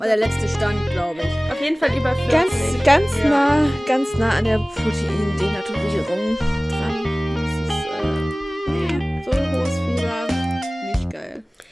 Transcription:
0.23 0.99 F1 medium
0.23 0.80 C4 medium
0.23 0.55 A#4 medium
0.55 0.86 G#4 medium
0.87 1.18 D#4 medium
0.87 0.96 C5 medium
1.19 1.47 F1 medium
1.19 1.77 D#4 medium
1.19 1.51 D#5 medium
1.51 1.60 C#5 medium
1.83 2.30 C5 medium
1.88 2.37 F1 medium
2.19 2.47 F4 medium
2.32 2.49 A#4 medium
2.49 3.25 F1 medium
2.49 3.07 C4 medium
2.49 2.80 G#4 medium
2.80 3.15 C5 medium
3.12 3.44 A#4 medium
3.16 3.44 D#4 medium
3.45 3.74 F1 medium
3.45 4.04 C4 medium
3.45 4.40 G#4 medium
4.14 4.63 F1 medium
4.45 4.73 F4 medium
4.77 5.52 D#2 medium
4.77 5.34 D#4 medium
4.77 5.09 A#4 medium
5.09 5.40 G4 medium
5.41 5.71 G4 medium
5.41 5.75 A#4 medium
5.74 6.00 D#2 medium
5.74 6.31 D#4 medium
5.74 6.05 C#5 medium
6.08 6.41 C5 medium
6.41 6.90 D#2 medium
6.41 6.89 A#4 medium
6.73 7.00 G4 medium
6.89 7.05 G#4 medium
7.05 7.79 D#2 medium
7.05 7.61 D#4 medium
7.05 7.36 G4 medium
7.37 7.67 A#4 medium
7.70 8.00 G#4 medium
7.70 7.98 G5 medium
8.00 8.28 D#2 medium
8.00 8.58 D#4 medium
8.00 8.95 G4 medium
8.68 9.17 D#2 medium
9.01 9.28 G4 medium
9.32 10.06 F2 medium
9.32 9.88 D#4 medium
9.32 9.62 D#5 medium
9.32 kick medium
9.32 closed hi-hat medium
9.65 9.95 C#5 medium
9.65 closed hi-hat soft
9.97 10.25 D#4 medium
9.97 10.31 D#5 medium
9.97 closed hi-hat soft
10.29 10.55 F2 medium
10.29 10.85 C4 medium
10.29 10.61 G5 medium
10.29 snare medium
10.29 closed hi-hat medium
10.62 10.93 F5 medium
10.62 closed hi-hat medium
10.94 11.13 F2 medium
10.94 kick medium
10.94 closed hi-hat medium

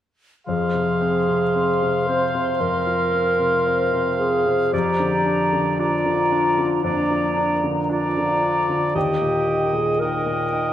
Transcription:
0.46 2.57 F2 soft
0.46 4.36 F3 soft
0.46 2.08 G#4 medium
0.46 4.69 F5 soft
0.46 4.47 C6 soft
0.74 1.16 C3 soft
0.83 2.94 C4 soft
1.01 1.43 C4 soft
1.18 3.30 G#4 soft
1.28 1.70 C3 soft
1.54 1.97 C4 soft
1.54 2.23 C5 soft
1.82 2.24 C3 soft
1.90 4.01 F5 soft
2.07 2.50 C4 soft
2.07 2.62 C5 soft
2.24 3.65 C5 soft
2.35 2.76 C3 soft
2.60 4.69 F2 soft
2.60 4.78 G#3 soft
2.60 4.18 A#4 medium
2.87 3.29 F3 soft
2.95 4.77 C4 soft
3.13 3.56 C4 soft
3.31 4.78 G#4 soft
3.39 3.82 C3 soft
3.66 4.09 C4 soft
3.66 4.37 C5 soft
3.93 4.36 C3 soft
4.02 6.13 F5 soft
4.18 4.63 C4 soft
4.18 4.74 G#4 medium
4.38 4.78 C5 soft
4.46 4.73 C3 soft
4.73 6.80 F2 soft
4.73 8.64 F3 soft
4.73 5.81 G4 medium
4.73 5.77 D5 soft
4.73 5.77 A#5 soft
5.00 5.42 D3 soft
5.10 7.18 D4 soft
5.26 5.68 D4 soft
5.44 7.53 A#4 soft
5.53 5.95 D3 soft
5.79 6.21 D4 soft
5.79 6.84 F4 medium
5.79 6.48 D5 soft
5.79 6.68 D5 soft
5.79 6.82 A#5 soft
6.06 6.48 D3 soft
6.14 8.24 F5 soft
6.32 6.74 D4 soft
6.50 7.89 D5 soft
6.58 7.00 D3 soft
6.83 8.91 F2 soft
6.83 10.72 A#3 soft
6.83 7.61 D4 soft
6.83 7.61 D5 soft
6.83 7.88 A#5 soft
7.11 7.53 F3 soft
7.20 9.00 D4 soft
7.37 7.79 D4 soft
7.54 9.64 A#4 soft
7.64 8.06 D3 soft
7.89 8.32 D4 soft
7.89 8.97 F4 soft
7.89 8.58 D5 soft
7.89 8.94 A#5 soft
7.93 8.93 D5 soft
8.17 8.59 D3 soft
8.25 9.00 F5 soft
8.42 8.85 D4 soft
8.60 8.99 D5 soft
8.69 8.96 D3 soft
8.94 10.72 D#2 soft
8.94 10.72 D#3 soft
8.94 9.76 G4 medium
8.94 9.98 D#5 soft
8.94 10.00 G5 soft
9.22 9.64 A#2 soft
9.30 10.72 D#4 soft
9.47 9.90 D#4 soft
9.65 10.72 A#4 soft
9.73 10.16 A#2 soft
9.73 10.01 G#4 medium
9.99 10.43 D#4 soft
9.99 10.72 A#4 medium
9.99 10.69 D#5 soft
9.99 10.72 D#5 soft
9.99 10.72 G5 soft
10.26 10.68 A#2 soft
10.35 10.72 G5 soft
10.52 10.72 D#4 soft

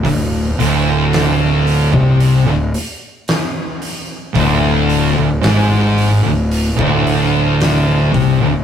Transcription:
0.05 0.55 D1 medium
0.05 0.48 D2 medium
0.05 kick medium
0.05 open hi-hat medium
0.58 1.89 D1 loud
0.58 1.92 D2 medium
0.58 open hi-hat medium
1.13 snare loud
1.13 open hi-hat medium
1.67 open hi-hat medium
1.93 2.44 C2 medium
1.93 2.46 C3 medium
1.93 kick loud
2.20 open hi-hat medium
2.46 2.71 D1 medium
2.46 2.75 D2 medium
2.74 open hi-hat medium
3.28 snare loud
3.28 open hi-hat medium
3.82 open hi-hat medium
4.35 5.13 D1 medium
4.35 5.16 D2 medium
4.35 kick loud
4.35 open hi-hat medium
4.89 open hi-hat medium
5.18 5.43 D1 medium
5.18 5.44 D2 medium
5.43 6.21 G#1 loud
5.43 6.24 G#2 loud
5.43 snare loud
5.43 open hi-hat medium
5.98 open hi-hat medium
6.26 6.76 D1 medium
6.26 6.69 D2 medium
6.51 open hi-hat medium
6.76 8.10 D1 loud
6.76 8.11 D2 medium
6.76 kick loud
6.81 8.13 D2 loud
7.07 open hi-hat medium
7.61 snare loud
7.61 open hi-hat medium
8.14 8.40 C2 loud
8.14 8.40 C3 loud
8.14 kick medium
8.14 open hi-hat medium
8.42 8.64 D1 medium
8.42 8.64 D2 medium

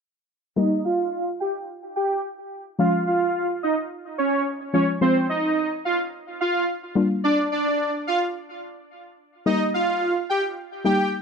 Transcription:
0.56 2.75 G3 medium
0.56 2.75 A#3 medium
0.56 2.75 D#4 medium
0.56 0.81 D#4 medium
0.56 2.75 G4 medium
0.56 0.81 D#5 medium
0.85 1.24 F4 medium
0.85 1.24 F5 medium
1.40 1.53 G4 medium
1.40 1.52 G5 medium
1.96 2.20 G4 medium
1.96 2.20 G5 medium
2.79 4.70 F3 medium
2.79 4.70 G#3 medium
2.79 4.70 C#4 medium
2.79 4.70 F4 medium
2.79 3.03 F4 medium
2.79 3.03 F5 loud
3.07 3.47 F4 medium
3.07 3.46 F5 medium
3.63 3.75 D#4 medium
3.63 3.75 D#5 medium
4.18 4.42 C#4 medium
4.18 4.42 C#5 medium
4.73 5.00 F3 soft
4.73 5.00 G#3 soft
4.73 5.02 C#4 soft
4.73 4.86 C#4 medium
4.73 5.01 F4 medium
4.73 4.86 C#5 medium
5.01 6.92 F3 medium
5.01 6.92 G#3 medium
5.01 6.92 C4 medium
5.01 5.26 C4 medium
5.01 6.92 F4 medium
5.01 5.25 C5 loud
5.29 5.69 D#4 medium
5.29 5.68 D#5 medium
5.85 5.97 F4 medium
5.85 5.97 F5 medium
6.41 6.65 F4 medium
6.41 6.64 F5 medium
6.95 9.14 G3 medium
6.95 9.14 A#3 medium
6.95 9.14 D4 medium
6.95 9.14 F4 medium
7.24 7.48 D4 medium
7.24 7.47 D5 loud
7.52 7.91 D4 medium
7.52 7.91 D5 medium
8.07 8.20 F4 medium
8.07 8.19 F5 medium
9.46 10.07 G3 medium
9.46 10.07 A#3 medium
9.46 10.07 D#4 medium
9.46 9.70 D#4 medium
9.46 10.07 G4 medium
9.46 9.70 D#5 medium
9.74 10.13 F4 medium
9.74 10.13 F5 medium
10.30 10.42 G4 medium
10.30 10.41 G5 medium
10.85 11.22 G3 medium
10.85 11.22 A#3 medium
10.85 11.22 D#4 medium
10.85 11.22 G4 medium
10.85 11.09 G4 medium
10.85 11.09 G5 medium

